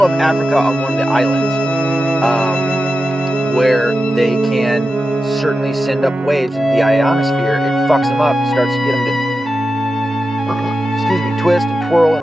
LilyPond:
<<
  \new Staff \with { instrumentName = "Violin" } { \time 12/8 \key cis \minor \tempo 4. = 40 e''1~ e''4. r8 | e''8 fis''4 gis''8 b''4 a''4 gis''8 a''16 b''16 a''16 gis''16 fis''8 | }
  \new Staff \with { instrumentName = "Violin" } { \time 12/8 \key cis \minor e'''1~ e'''4. r8 | cis''4. b'4. a'2. | }
  \new Staff \with { instrumentName = "Viola" } { \clef bass \time 12/8 \key cis \minor e16 gis16 cis'16 e'16 cis'16 gis16 e8 fis4 gis8 a4 gis4 fis8 | cis'2. cis'2. | }
  \new Staff \with { instrumentName = "Cello" } { \clef bass \time 12/8 \key cis \minor cis1. | cis4. b,4. a,2. | }
>>